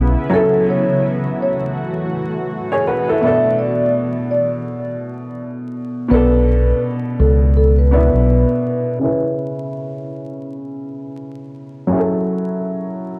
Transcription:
Already playing: fingered electric bass B1, upright piano C#3 C#4 E4 B4, ambient pad C#3 B3 E4
0.30 ambient pad E3 A3 F#4, upright piano F#3 C#4 E4, vibraphone A4
0.35 upright piano A4
0.70 vibraphone C#5
1.42 vibraphone C#5
2.72 upright piano G#4 C#5
2.87 upright piano F#4 B4
3.09 upright piano E4 A4
3.21 upright piano B2 B3 D4, vibraphone E5
3.27 upright piano A4
3.58 vibraphone D5
4.31 vibraphone D5
6.09 fingered electric bass B1, upright piano B2 B3 D4, vibraphone B4
6.14 upright piano A4
6.48 vibraphone B4
7.20 fingered electric bass C#2, vibraphone A4
7.57 vibraphone A4
7.78 vibraphone B4
7.91 upright piano B2 B3 D4 E4, vibraphone B4
8.13 fingered electric bass B1
8.99 upright piano C#3 C#4 E4
9.04 upright piano B4
11.87 upright piano F#3 C#4 E4
11.92 upright piano G#4
11.99 upright piano A4

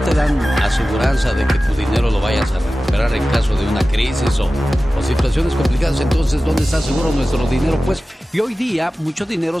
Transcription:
Already playing: detuned saw bass C2
0.11 kick
0.57 kick, clap
1.04 kick
1.50 kick, clap
1.96 kick
2.42 kick, clap
2.88 detuned saw bass C#2, kick
3.34 kick, clap
3.81 kick
4.26 kick, clap
4.73 kick
5.19 kick, clap
5.65 kick
6.11 kick, clap
6.57 detuned saw bass F1, kick, floor tom, crash

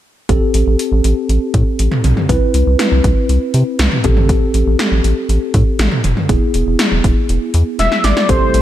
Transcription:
0.29 analog synth bass A1, tine electric piano C4 G4 A4, kick, closed hi-hat
0.54 analog synth bass A1, closed hi-hat
0.67 analog synth bass A1
0.79 closed hi-hat
0.92 analog synth bass A1
1.04 analog synth bass A1, closed hi-hat
1.29 analog synth bass A1, closed hi-hat
1.54 analog synth bass A2, kick, closed hi-hat
1.79 analog synth bass A1, closed hi-hat
1.92 mid tom
2.04 analog synth bass B1, closed hi-hat, mid tom
2.17 mid tom
2.29 analog synth bass C2, tine electric piano C4 E4 B4, kick, closed hi-hat
2.54 analog synth bass C2, closed hi-hat
2.67 analog synth bass C2
2.79 snare, closed hi-hat
2.92 analog synth bass C2
3.04 analog synth bass C2, kick, closed hi-hat
3.29 analog synth bass C2, closed hi-hat
3.54 analog synth bass C3, closed hi-hat
3.79 analog synth bass C2, snare, closed hi-hat
3.92 mid tom
4.04 analog synth bass A1, tine electric piano C4 G4 A4, kick, closed hi-hat, mid tom
4.17 mid tom
4.29 kick, closed hi-hat
4.54 analog synth bass A1, closed hi-hat
4.67 analog synth bass A1
4.79 snare, closed hi-hat
4.92 analog synth bass A1
5.04 analog synth bass A1, closed hi-hat
5.29 analog synth bass A1, closed hi-hat
5.54 analog synth bass A2, kick, closed hi-hat
5.79 analog synth bass A1, snare, closed hi-hat
5.92 mid tom
6.04 analog synth bass F1, closed hi-hat, mid tom
6.17 mid tom
6.29 analog synth bass E1, tine electric piano B3 E4 G#4, kick, closed hi-hat
6.54 analog synth bass E1, closed hi-hat
6.67 analog synth bass E1
6.79 snare, closed hi-hat
6.92 analog synth bass E1
7.04 analog synth bass E1, kick, closed hi-hat
7.29 analog synth bass E1, closed hi-hat
7.54 analog synth bass E2, closed hi-hat
7.79 analog synth bass E1, analog synth lead E5, snare, closed hi-hat
7.92 snare
8.04 analog synth bass G#1, analog synth lead D5, snare, closed hi-hat
8.17 snare
8.29 analog synth bass A1, analog synth pad C3 G3 A3 E4 G4, tine electric piano C4 G4 A4, analog synth lead C5, kick, closed hi-hat
8.54 analog synth bass A1, closed hi-hat

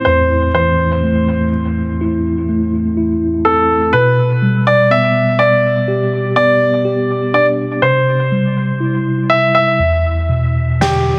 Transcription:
Already playing: tine electric piano A3 C4 E4
0.05 tine electric piano E2, grand piano C5
0.55 tine electric piano E3, grand piano C5
1.03 tine electric piano A3
2.01 tine electric piano E4
2.49 tine electric piano A3
2.97 tine electric piano E4
3.45 tine electric piano C4, grand piano A4
3.93 tine electric piano B2, grand piano B4
4.42 tine electric piano G3
4.67 grand piano D5
4.91 tine electric piano B3, grand piano E5
5.39 grand piano D5
5.88 tine electric piano G4
6.36 tine electric piano B3, grand piano D5
6.85 tine electric piano G4
7.34 tine electric piano D4, grand piano D5
7.82 tine electric piano C3, grand piano C5
8.32 tine electric piano G3
8.80 tine electric piano E4
9.30 grand piano E5
9.55 grand piano E5
9.79 tine electric piano E2
10.29 tine electric piano B2
10.80 tine electric piano D3, grand piano G4 G5, snare

